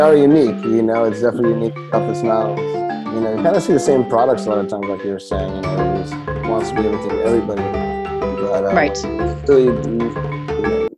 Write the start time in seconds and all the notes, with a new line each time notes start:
Already playing: G4 B4
0.00 G3
0.31 A4
0.47 G3
0.63 G4
0.95 D4
1.12 B4
1.44 D3
1.76 F4
1.92 D3 F4
2.24 F4 E5
2.41 D3
2.57 D4 A4
2.74 F4
2.90 A3 D4
3.06 D4 F4
3.22 E4
3.37 G3 D4
3.54 E4
3.70 F4 B4
3.86 G3 G4
4.18 A4
4.34 G3
4.51 G4
4.83 D4
4.99 B4
5.31 D2 D3, djembe bass
5.39 djembe slap
5.48 D4
5.55 djembe tone
5.63 D3 E4 F4, djembe slap
5.77 A1 D3 F4, djembe bass
5.95 D4, djembe tone
6.11 A1 D4, djembe slap
6.27 A1 D3, djembe bass
6.36 djembe slap, djembe tone
6.44 D4 F4
6.60 D2 G4, djembe slap
6.69 djembe slap, djembe tone
6.76 A1 A3 F4 A4, djembe slap, djembe bass
6.86 djembe slap
6.93 F4 B4
7.09 A4, djembe slap, djembe tone
7.25 G1 G3 G4, djembe bass
7.34 djembe slap
7.49 djembe tone
7.57 G2 G4 B4, djembe slap
7.72 D2 G3 G4, djembe bass
7.81 djembe slap
7.89 djembe tone
8.05 D2 G4, djembe slap
8.21 G3 B4, djembe bass
8.30 djembe slap, djembe tone
8.38 G4
8.54 G1, djembe slap
8.62 djembe slap, djembe tone
8.70 D2 D4 G4 B4, djembe slap, djembe bass
8.79 djembe slap
8.86 B4
9.03 E4, djembe slap, djembe tone
9.19 D2 D3 F4, djembe bass
9.27 djembe slap
9.44 djembe tone
9.51 D3 F4, djembe slap
9.67 A1 D3, djembe bass
9.76 djembe slap
9.84 djembe tone
10.00 A1 D4, djembe slap
10.16 A1 D3, djembe bass
10.24 djembe slap, djembe tone
10.32 D4
10.48 D2 A4, djembe slap
10.56 djembe slap
10.64 A1 A3 F4 A4, djembe slap, djembe bass
10.73 djembe slap
10.80 F4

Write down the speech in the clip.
are unique. You know, it's definitely unique stuff. It's not, you know, you kind of see the same products a lot of times, like you're saying. You know, everybody wants to be everything to everybody, but uh, right. really, you know,